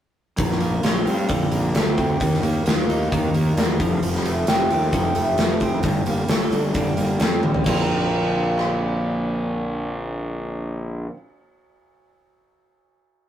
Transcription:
0.37 A#1 A#2, kick, open hi-hat
0.51 snare
0.60 A#3, open hi-hat
0.83 A#1 F4, snare, open hi-hat
1.06 G2 C4, open hi-hat
1.29 A#1 D3, kick, open hi-hat
1.51 A#1 A#3, open hi-hat
1.74 D2 D3, snare, open hi-hat
1.98 C4, kick, open hi-hat
2.20 D#2 D#3, kick, open hi-hat
2.34 snare
2.42 D#2 A#3, open hi-hat
2.66 D#2 F4, snare, open hi-hat
2.80 snare
2.88 D#2 D#4, open hi-hat
3.12 D#2 D#3, kick, open hi-hat
3.34 D#2 A#3, open hi-hat
3.57 E2 D#3, snare, open hi-hat
3.80 F1 F3, kick, open hi-hat
4.03 F1 F3, open hi-hat
4.15 snare
4.25 A3, open hi-hat
4.47 F1 G4, snare, open hi-hat
4.70 D#2 C4, open hi-hat
4.93 F1 F3, kick, open hi-hat
5.15 F1 A3, open hi-hat
5.38 F1 F3, snare, open hi-hat
5.60 C4, kick, open hi-hat
5.83 G1 G2, kick, open hi-hat
6.06 G1 A#3, open hi-hat
6.28 G1 A4, snare, open hi-hat
6.51 G1 D4, open hi-hat
6.74 G1 G3, kick, open hi-hat
6.97 G1 A#3, open hi-hat
7.20 F2 G3, snare, open hi-hat
7.43 A1 D4, high tom
7.54 floor tom
7.64 A#1 A#2 D3 A#3 C4, kick, crash
7.69 F4
8.58 cross-stick

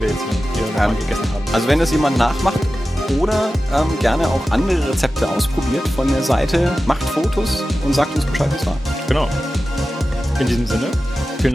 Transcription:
Already playing: F3 G#3 C4 F4 G4 C5 C6
0.08 F1, open hi-hat
0.20 G#3 C4 F4 G4 C5 C6, closed hi-hat
0.31 F1, kick, snare, closed hi-hat
0.43 G#3 C4 F4 G4 C5 C6, closed hi-hat
0.55 F1, open hi-hat
0.66 closed hi-hat
0.78 F1 G#3 C4 F4 G4 C5 C6, kick, closed hi-hat
0.89 cross-stick, closed hi-hat
1.01 F1, open hi-hat
1.12 G#3 C4 F4 G4 D#5 D#6, closed hi-hat
1.24 F2, kick, snare, closed hi-hat
1.35 closed hi-hat
1.47 F1 G#3 C4 F4 G4 C5 C6, open hi-hat
1.58 closed hi-hat
1.70 F1 G#3 C4 F4 G4 C5 C6, kick, closed hi-hat
1.82 closed hi-hat
1.93 F1, open hi-hat
2.05 G#3 C4 F4 G4 C5 C6, closed hi-hat
2.16 F1, kick, snare, closed hi-hat
2.28 G#3 C4 F4 G4 C5 C6, closed hi-hat
2.39 F1, open hi-hat
2.51 closed hi-hat
2.62 F1 G#3 C4 F4 G4 C5 C6, kick, closed hi-hat
2.74 cross-stick, closed hi-hat
2.85 F1, open hi-hat
2.97 G#3 C4 F4 G4 D#5 D#6, closed hi-hat
3.08 F2, kick, snare, closed hi-hat
3.20 closed hi-hat
3.31 F1 G#3 C4 F4 G4 C5 C6, open hi-hat
3.43 closed hi-hat
3.55 F1 G#3 C4 F4 G4 C5 C6, kick, closed hi-hat
3.66 closed hi-hat
3.78 C2, open hi-hat
3.89 G#3 C4 F4 G4 C5 C6, closed hi-hat
4.01 F2, kick, snare, closed hi-hat
4.12 G#3 C4 F4 G4 C5 C6, closed hi-hat
4.24 F1, open hi-hat
4.35 closed hi-hat
4.47 C2 D#3 G3 C4 D#4 C5 D#5 D#6, kick, closed hi-hat, ride
4.58 cross-stick, closed hi-hat
4.70 C2, open hi-hat
4.81 G3 C4 D#4 C5 F5 F6, closed hi-hat
4.93 G1, kick, snare, closed hi-hat, ride
5.05 closed hi-hat
5.16 C2 G3 C4 D#4 C5 D#5 D#6, open hi-hat
5.28 closed hi-hat
5.39 C2 G3 C4 D#4 C5 D#5 D#6, kick, closed hi-hat, ride
5.51 closed hi-hat
5.62 C2, open hi-hat
5.74 G3 C4 D#4 C5 D#5 D#6, closed hi-hat
5.85 C2, kick, snare, closed hi-hat, ride
5.97 G3 C4 D#4 C5 D#5 D#6, closed hi-hat
6.08 C2, open hi-hat
6.20 closed hi-hat
6.31 C2 G3 C4 D#4 C5 D#5 D#6, kick, closed hi-hat, ride
6.43 cross-stick, closed hi-hat
6.55 C2, open hi-hat
6.66 G3 C4 D#4 C5 F5 F6, closed hi-hat
6.78 G1, kick, snare, closed hi-hat, ride
6.89 closed hi-hat
7.01 C2 G3 C4 D#4 C5 D#5 D#6, open hi-hat
7.12 closed hi-hat
7.24 C2 G3 C4 D#4 C5 D#5 D#6, kick, closed hi-hat, ride
7.35 closed hi-hat
7.47 C2, open hi-hat
7.58 G3 C4 D#4 C5 D#5 D#6, closed hi-hat
7.70 C2, kick, snare, closed hi-hat, ride
7.81 G3 C4 D#4 C5 D#5 D#6, closed hi-hat
7.93 C2, open hi-hat
8.05 closed hi-hat
8.16 C#2 A#3 C#4 F4 C5 F5 F6, kick, closed hi-hat, ride
8.28 cross-stick, closed hi-hat
8.39 C#2, open hi-hat
8.51 A#3 C#4 F4 C5 G5 G6, closed hi-hat
8.62 G#1, kick, snare, closed hi-hat, ride
8.74 closed hi-hat
8.85 C#2 A#3 C#4 F4 C5 F5 F6, open hi-hat
8.97 closed hi-hat
9.08 C#2 A#3 C#4 F4 C5 F5 F6, kick, closed hi-hat, ride
9.20 closed hi-hat
9.31 C#2, open hi-hat
9.43 A#3 C#4 F4 C5 F5 F6, closed hi-hat
9.55 C#2, kick, snare, closed hi-hat, ride
9.66 A#3 C#4 F4 C5 F5 F6, closed hi-hat
9.78 C#2, open hi-hat
9.89 closed hi-hat
10.01 C#2 A#3 C#4 F4 C5 F5 F6, kick, closed hi-hat, ride
10.12 cross-stick, closed hi-hat
10.24 C#2, open hi-hat
10.35 A#3 C#4 F4 C5 G5 G6, closed hi-hat
10.47 G#1, kick, snare, closed hi-hat, ride
10.58 closed hi-hat
10.70 C#2 A#3 C#4 F4 C5 F5 F6, open hi-hat
10.81 closed hi-hat
10.93 C#2 A#3 C#4 F4 C5 F5 F6, kick, closed hi-hat, ride
11.05 closed hi-hat
11.16 C#2 A#3 C#4 F4 C5 G5 G6, open hi-hat
11.28 closed hi-hat
11.39 C#2, kick, snare, closed hi-hat, ride

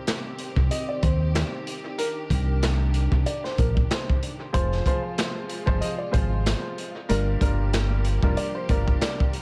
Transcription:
Already playing: D#3 C4 G4 C5
0.07 snare, clap, closed hi-hat
0.39 closed hi-hat
0.56 C2, kick
0.71 D#5, closed hi-hat
0.89 D5
1.03 D#2 C5, kick, closed hi-hat
1.35 snare, clap, closed hi-hat
1.67 closed hi-hat
1.98 D4 A#4, closed hi-hat
2.30 C2, kick, closed hi-hat
2.63 snare, clap, closed hi-hat
2.94 closed hi-hat
3.12 C2, kick
3.26 D5, closed hi-hat
3.44 C5, snare
3.58 A#1 A#4, kick, closed hi-hat
3.77 kick
3.91 C5, snare, clap, closed hi-hat
4.10 kick
4.23 closed hi-hat
4.53 F1 C3 F3 G#3 F4 G#4 C5, kick, closed hi-hat
4.72 snare
4.86 F3 F4 G#4 C5, kick, closed hi-hat
5.18 snare, clap, closed hi-hat
5.49 closed hi-hat
5.66 G1 F3 F4 G#4 C5, kick
5.81 D#5, closed hi-hat
5.98 D5
6.11 G#1 F3 F4 G#4 C5, kick, closed hi-hat
6.46 snare, clap, closed hi-hat
6.78 closed hi-hat
7.09 G1 F3 G3 A#3 D4 F4 G4 A#4, closed hi-hat
7.41 G1 G3 D4 F4 A#4, kick, closed hi-hat
7.73 snare, clap, closed hi-hat
8.05 closed hi-hat
8.23 F1 G3 D4 F4 A#4, kick
8.37 D5, closed hi-hat
8.55 C5
8.69 G1 G3 D4 F4 A#4, kick, closed hi-hat
8.88 kick
9.01 D5, snare, clap, closed hi-hat
9.20 kick
9.33 closed hi-hat

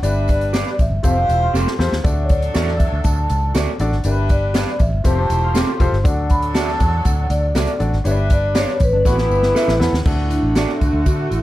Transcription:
0.02 G1 G3 D4 G4 B4 D5 E5, closed hi-hat, tambourine
0.28 D5, kick, closed hi-hat, tambourine
0.41 closed hi-hat
0.53 G4 B4 D5, snare, closed hi-hat, tambourine
0.67 snare
0.79 A1 E5, kick, closed hi-hat, tambourine
0.91 G1
1.03 F1 A3 C4 F4 G4 A4 C5 F5, kick, closed hi-hat, tambourine
1.17 D4
1.29 E1 E4, closed hi-hat, tambourine
1.43 F4
1.54 F1 C4 G4 A4, snare, tambourine
1.67 snare
1.79 E2 F4 G4 A4 C5, snare, tambourine
1.92 D#2, snare
2.04 D2 F#3 D4 F#4 A4 D5 E5, kick, closed hi-hat, tambourine
2.24 C#5
2.29 D5, kick, closed hi-hat, tambourine
2.42 closed hi-hat
2.54 E2 F#4 A4 D5, snare, closed hi-hat, tambourine
2.68 snare
2.78 E5, kick, closed hi-hat, tambourine
2.92 D2
3.04 D2 A5, kick, closed hi-hat, tambourine
3.30 C#2, closed hi-hat, tambourine
3.54 D2 F#4 A4 D5, snare, closed hi-hat, tambourine
3.79 A1 D4 F#4 A4 D5, closed hi-hat, tambourine
3.92 G#1, snare
4.04 G1 G3 D4 G4 A#4 B4 D5 E5, closed hi-hat, tambourine
4.11 B4
4.29 D5, kick, closed hi-hat, tambourine
4.54 G4 B4 D5, snare, closed hi-hat, tambourine
4.67 snare
4.79 A1 E5, kick, closed hi-hat, tambourine
4.92 G1
5.04 F1 A3 C4 F4 G4 A4 C5 A5, kick, closed hi-hat, tambourine
5.18 D4
5.30 E1 E4, closed hi-hat, tambourine
5.44 F4
5.54 C4 G4 A4, snare, closed hi-hat, tambourine
5.80 F1 F4 G4 A4 C5, kick, closed hi-hat, tambourine
5.92 G1, snare
6.04 D2 F#3 D4 F#4 A4 D5 F#5, kick, closed hi-hat, tambourine
6.30 B5, kick, closed hi-hat, tambourine
6.42 closed hi-hat
6.54 F#4 A4 D5 A5, snare, closed hi-hat, tambourine
6.68 snare
6.80 E2, kick, closed hi-hat, tambourine
7.04 D2 F#5, kick, closed hi-hat, tambourine
7.30 D2 D5, closed hi-hat, tambourine
7.55 C#2 F#4 A4 D5, snare, closed hi-hat, tambourine
7.67 closed hi-hat
7.79 A1 D4 F#4 A4 D5, closed hi-hat, tambourine
7.93 G#1, snare
8.04 G1 G3 D4 G4 B4 C#5 E5, closed hi-hat, tambourine
8.11 D5
8.30 D5, kick, closed hi-hat, tambourine
8.55 G4 B4 C#5 D5, snare, closed hi-hat, tambourine
8.68 snare
8.80 A1 B4, kick, closed hi-hat, tambourine
8.93 G1 D4
9.05 A1 E3 B3 E4 F#4 G4 A4 B4, kick, snare, tambourine
9.18 E4, snare
9.30 G1, tambourine
9.43 snare
9.55 A4 B4 E5, snare, tambourine
9.68 A1, snare
9.79 E2 B3 E4 A4 B4, snare, tambourine
9.93 D#2, snare
10.05 D2 D3 A3 D4 F#4 A4, kick, crash, tambourine
10.25 E4
10.31 D4, closed hi-hat, tambourine
10.43 A1
10.55 F#4 A4 D5, snare, closed hi-hat, tambourine
10.69 snare
10.81 D2, kick, closed hi-hat, tambourine
10.93 D2
11.06 D3 F#4, kick, closed hi-hat, tambourine
11.30 A1 E4, closed hi-hat, tambourine

